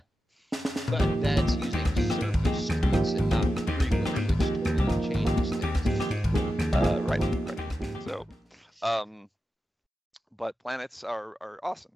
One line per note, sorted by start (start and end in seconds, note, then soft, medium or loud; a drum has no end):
0.52 snare medium
0.65 snare medium
0.76 snare medium
0.88 mid tom medium
0.99 1.11 G#1 medium
0.99 1.13 D#3 medium
0.99 1.35 F3 medium
0.99 1.13 G#3 medium
0.99 1.35 A#3 medium
0.99 1.13 C4 medium
0.99 1.35 D#4 medium
0.99 1.35 G4 loud
0.99 1.12 G4 medium
0.99 kick medium
0.99 cross-stick medium
0.99 ride medium
0.99 muted conga soft
1.13 muted slap bass stroke soft
1.13 muted clean electric guitar stroke soft
1.23 1.44 G#1 medium
1.23 muted clean electric guitar stroke soft
1.23 ride medium
1.36 1.52 D#3 medium
1.36 1.70 F3 medium
1.36 1.51 G#3 medium
1.36 1.70 A#3 medium
1.36 1.52 C4 medium
1.36 1.70 D#4 medium
1.36 1.71 F4 medium
1.36 1.51 G4 medium
1.36 kick medium
1.36 cross-stick medium
1.36 ride medium
1.48 kick loud
1.48 ride medium
1.48 high conga medium
1.61 muted slap bass stroke soft
1.61 muted clean electric guitar stroke soft
1.61 cross-stick medium
1.72 1.94 D#2 loud
1.72 1.86 D#3 medium
1.72 1.86 G#3 medium
1.72 1.85 C4 medium
1.72 1.78 D#4 soft
1.72 1.85 G4 medium
1.72 1.79 A#4 soft
1.72 ride medium
1.72 muted conga soft
1.85 muted clean electric guitar stroke soft
1.85 kick medium
1.85 cross-stick medium
1.85 ride medium
1.96 2.08 G#2 medium
1.96 2.20 F3 medium
1.96 2.20 A#3 medium
1.96 2.19 D#4 medium
1.96 2.20 F4 medium
1.96 muted clean electric guitar stroke soft
1.96 kick medium
1.96 ride medium
1.96 muted conga soft
1.96 high conga medium
2.10 2.21 D#3 medium
2.10 2.21 G#3 medium
2.10 2.21 C4 medium
2.10 2.22 G4 medium
2.10 muted slap bass stroke soft
2.10 cross-stick medium
2.20 2.33 G#2 medium
2.20 2.27 D#4 soft
2.20 2.28 G4 soft
2.20 muted clean electric guitar stroke soft
2.20 ride medium
2.20 muted conga soft
2.34 2.44 G#1 medium
2.34 kick medium
2.34 ride medium
2.45 2.59 D#3 medium
2.45 2.91 F3 medium
2.45 2.58 G#3 medium
2.45 2.92 A#3 medium
2.45 2.58 C4 medium
2.45 2.92 D#4 medium
2.45 2.58 G4 medium
2.45 2.92 G#4 medium
2.45 kick loud
2.45 cross-stick medium
2.45 ride medium
2.45 high conga medium
2.59 muted clean electric guitar stroke soft
2.59 muted slap bass stroke soft
2.69 2.81 D#2 medium
2.69 muted clean electric guitar stroke soft
2.69 cross-stick medium
2.69 ride medium
2.83 2.93 C2 medium
2.83 2.97 G#3 soft
2.83 2.97 C4 soft
2.83 2.97 G4 medium
2.83 kick medium
2.83 ride medium
2.93 3.06 G#1 medium
2.93 3.29 F3 medium
2.93 3.29 A#3 medium
2.93 3.29 D#4 medium
2.93 3.30 G4 loud
2.93 kick medium
2.93 cross-stick medium
2.93 ride medium
2.93 muted conga soft
3.07 muted clean electric guitar stroke soft
3.07 muted slap bass stroke soft
3.18 3.40 G#1 medium
3.18 muted clean electric guitar stroke soft
3.18 ride medium
3.31 3.46 D#3 medium
3.31 3.65 F3 medium
3.31 3.46 G#3 medium
3.31 3.66 A#3 medium
3.31 3.46 C4 medium
3.31 3.66 D#4 medium
3.31 3.45 G4 medium
3.31 3.66 G#4 medium
3.31 kick medium
3.31 cross-stick medium
3.31 ride medium
3.42 kick loud
3.42 ride medium
3.42 high conga medium
3.56 muted slap bass stroke soft
3.56 muted clean electric guitar stroke soft
3.56 cross-stick medium
3.67 3.88 D#2 medium
3.67 3.80 D#3 medium
3.67 3.81 G#3 medium
3.67 3.80 C4 medium
3.67 3.74 D#4 soft
3.67 3.80 G4 medium
3.67 3.74 G4 soft
3.67 ride medium
3.80 muted clean electric guitar stroke soft
3.80 kick medium
3.80 cross-stick medium
3.80 ride medium
3.91 4.03 G#2 medium
3.91 4.14 F3 medium
3.91 4.14 A#3 medium
3.91 4.15 D#4 medium
3.91 4.15 A#4 medium
3.91 muted clean electric guitar stroke soft
3.91 kick medium
3.91 ride medium
3.91 muted conga soft
3.91 low conga medium
4.05 4.16 D#3 medium
4.05 4.17 G#3 medium
4.05 4.17 C4 medium
4.05 4.16 G4 medium
4.05 muted slap bass stroke soft
4.05 cross-stick medium
4.16 4.28 G#2 medium
4.16 4.22 D#4 soft
4.16 4.23 F4 soft
4.16 muted clean electric guitar stroke soft
4.16 ride medium
4.16 muted conga soft
4.16 high conga medium
4.29 4.39 G#1 medium
4.29 kick medium
4.29 ride medium
4.39 4.54 D#3 medium
4.39 4.86 F3 medium
4.39 4.54 G#3 medium
4.39 4.86 A#3 medium
4.39 4.54 C4 medium
4.39 4.87 D#4 medium
4.39 4.87 G4 medium
4.39 4.54 G4 medium
4.39 kick loud
4.39 cross-stick medium
4.39 ride soft
4.39 high conga medium
4.53 muted slap bass stroke soft
4.53 muted clean electric guitar stroke soft
4.65 4.76 D#2 medium
4.65 muted clean electric guitar stroke soft
4.65 cross-stick medium
4.65 ride medium
4.78 4.88 C2 medium
4.78 4.93 G#3 soft
4.78 4.93 C4 medium
4.78 4.93 G4 medium
4.78 kick medium
4.78 ride medium
4.87 5.01 G#1 medium
4.87 5.24 F3 medium
4.87 5.24 A#3 medium
4.87 5.24 D#4 medium
4.87 5.24 A#4 loud
4.87 kick medium
4.87 cross-stick medium
4.87 ride medium
4.87 muted conga soft
5.02 muted slap bass stroke soft
5.02 muted clean electric guitar stroke soft
5.14 5.35 G#1 medium
5.14 muted clean electric guitar stroke soft
5.14 ride medium
5.25 5.41 D#3 soft
5.25 5.60 F3 medium
5.25 5.41 G#3 medium
5.25 5.60 A#3 medium
5.25 5.41 C4 medium
5.25 5.59 D#4 medium
5.25 5.60 G4 medium
5.25 5.41 G4 medium
5.25 kick medium
5.25 cross-stick medium
5.25 ride medium
5.37 kick loud
5.37 ride medium
5.37 high conga medium
5.51 muted slap bass stroke soft
5.51 muted clean electric guitar stroke soft
5.51 cross-stick medium
5.61 5.83 D#2 medium
5.61 5.75 D#3 medium
5.61 5.76 G#3 medium
5.61 5.76 C4 medium
5.61 5.68 D#4 soft
5.61 5.75 G4 medium
5.61 ride medium
5.61 muted conga soft
5.75 muted clean electric guitar stroke soft
5.75 kick medium
5.75 cross-stick medium
5.75 ride medium
5.85 5.98 G#2 medium
5.85 6.09 F3 medium
5.85 6.09 A#3 medium
5.85 6.08 D#4 medium
5.85 6.09 G4 medium
5.85 muted clean electric guitar stroke soft
5.85 kick medium
5.85 ride medium
5.85 muted conga soft
5.85 high conga medium
5.99 6.10 D#3 medium
5.99 6.10 G#3 medium
5.99 6.10 C4 medium
5.99 6.11 G4 medium
5.99 muted slap bass stroke soft
5.99 cross-stick medium
6.10 6.22 G#2 medium
6.10 6.17 D#4 soft
6.10 6.17 F4 soft
6.10 muted clean electric guitar stroke soft
6.10 ride medium
6.10 muted conga soft
6.24 6.34 G#1 medium
6.24 kick medium
6.24 ride medium
6.33 6.48 D#3 medium
6.33 6.80 F3 medium
6.33 6.49 G#3 medium
6.33 6.81 A#3 medium
6.33 6.48 C4 medium
6.33 6.81 D#4 medium
6.33 6.48 G4 medium
6.33 6.81 G#4 medium
6.33 kick medium
6.33 cross-stick medium
6.33 ride medium
6.33 high conga medium
6.48 muted slap bass stroke soft
6.48 muted clean electric guitar stroke soft
6.58 6.70 D#2 medium
6.58 muted clean electric guitar stroke soft
6.58 cross-stick medium
6.58 ride medium
6.73 6.83 C2 medium
6.73 6.87 G#3 soft
6.73 6.87 C4 medium
6.73 6.87 G4 medium
6.73 kick medium
6.73 ride medium
6.81 6.95 G#1 medium
6.81 7.18 F3 medium
6.81 7.18 A#3 medium
6.81 7.18 D#4 medium
6.81 7.19 G#4 loud
6.81 kick medium
6.81 ride medium
6.85 cross-stick medium
6.96 muted slap bass stroke soft
6.96 muted clean electric guitar stroke soft
7.07 7.29 G#1 medium
7.07 muted clean electric guitar stroke soft
7.07 ride medium
7.19 7.36 D#3 medium
7.19 7.54 F3 medium
7.19 7.36 G#3 medium
7.19 7.54 A#3 medium
7.19 7.36 C4 medium
7.19 7.55 D#4 medium
7.19 7.54 G4 medium
7.19 7.36 G4 medium
7.19 kick medium
7.19 cross-stick medium
7.19 ride medium
7.32 kick loud
7.32 ride medium
7.32 high conga medium
7.46 muted slap bass stroke soft
7.46 muted clean electric guitar stroke soft
7.46 cross-stick medium
7.57 7.79 D#2 medium
7.57 7.71 D#3 medium
7.57 7.70 G#3 medium
7.57 7.70 C4 medium
7.57 7.69 G4 medium
7.57 ride medium
7.57 muted conga soft
7.70 muted clean electric guitar stroke soft
7.70 kick medium
7.70 cross-stick medium
7.70 ride medium
7.79 7.93 G#2 medium
7.79 8.04 F3 medium
7.79 8.04 A#3 medium
7.79 8.03 D#4 medium
7.79 8.04 G4 medium
7.79 muted clean electric guitar stroke soft
7.79 kick medium
7.79 snare medium
7.79 muted conga soft
7.79 low conga medium
7.95 8.06 D#3 medium
7.95 8.06 G#3 medium
7.95 8.06 C4 medium
7.95 8.06 G4 medium
7.95 muted slap bass stroke soft
8.04 8.18 G#2 medium
8.04 8.11 D#4 soft
8.04 muted clean electric guitar stroke soft
8.04 snare medium
8.04 muted conga soft
8.04 high conga medium
8.20 8.29 G#1 medium
8.28 8.53 A#1 medium
8.28 8.44 D#3 medium
8.28 8.76 F3 medium
8.28 8.43 G#3 medium
8.28 8.76 A#3 medium
8.28 8.76 D#4 medium
8.28 8.76 A#4 medium
8.28 kick loud
8.28 snare medium
8.28 high conga medium
8.32 8.43 C4 medium
8.32 8.43 G4 medium
8.43 muted clean electric guitar stroke soft
8.43 snare medium
8.43 high conga medium
8.54 8.77 G#1 medium
8.54 muted clean electric guitar stroke soft
8.54 snare medium
8.54 low conga medium
8.67 8.80 G#3 soft
8.67 8.80 C4 medium
8.67 8.80 G4 medium
8.67 snare medium
8.67 low conga medium